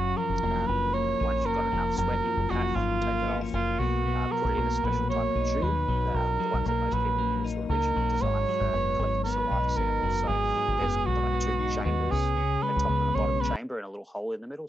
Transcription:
Already playing: F#1 F#2 C#4 F#4
0.17 F3 A#4
0.29 F#1
0.43 F1 A#3
0.67 F#1 F3 B4
0.94 A#3 C#5
1.20 A#1 C#4
1.46 F#1 A#3 A#4
1.72 F1 F3
1.97 F#1 F#2 A#4
2.23 F3
2.37 F#1
2.49 F1 A#3 F#4
2.75 G#1 F3 F4
3.02 A#3
3.28 B3
3.41 C#4
3.53 F#1 A#3 F4
3.79 B1 B2 F#4
4.06 B2
4.31 F#3 A#4
4.44 B1
4.57 B1 A#3
4.84 A#1 F#3 B4
5.10 A#3 C#5
5.35 B1 D#4
5.62 D#2 G#3 B4
5.88 B1 F#3
6.14 B1 A#4
6.40 F#3
6.54 B1
6.66 B1 A#3 A#4
6.91 A#1 F#3 B4
7.18 A#3
7.44 D#4
7.70 C#2 A#3 A#4
7.96 B1 F#3
8.22 G#1 G#2 C#5
8.49 F#3
8.61 G#1
8.73 F#1 B3
8.99 G#1 F#3
9.24 B3 B4
9.51 B1 D#4
9.76 G#1 B3 A#4
10.03 F#1 F#3
10.28 G#1 G#2 G#4
10.56 F#3
10.68 G#1
10.81 F#1 B3
11.06 B1 F#3 F#4
11.33 B3
11.59 D#4
11.85 D#2 B3 F#4
12.11 C#2 C#3 G#4
12.37 C#3
12.63 G#3 B4
12.76 C#2
12.89 C#2 B3
13.15 B1 G#3 C#5
13.41 B3 B4

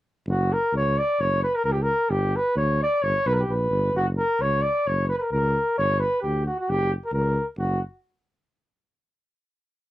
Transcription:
0.27 F#1 F#4
0.52 A#4
0.72 C#2 C#5
0.98 D5
1.19 F#1 C#5
1.43 B4
1.55 A#4
1.64 C#2 A#4
1.72 G4
1.82 A#4
2.09 G1 G4
2.36 B4
2.56 D2 C#5
2.82 D5
3.02 G1 C#5
3.26 B1 B4
3.31 A#4 B4
3.39 G4
3.48 A#1 B4
3.71 G1
3.95 F#1 F#4
4.18 A#4
4.40 C#2 C#5
4.62 D5
4.86 F#1 C#5
5.08 B4
5.17 A#4 B4
5.32 C#2 A#4
5.78 G1 C#5
6.00 B4
6.22 D2 G4
6.46 F#4
6.59 F#4
6.69 F#1 G4
7.05 A#4
7.12 C#2 A#4
7.57 F#1 F#4

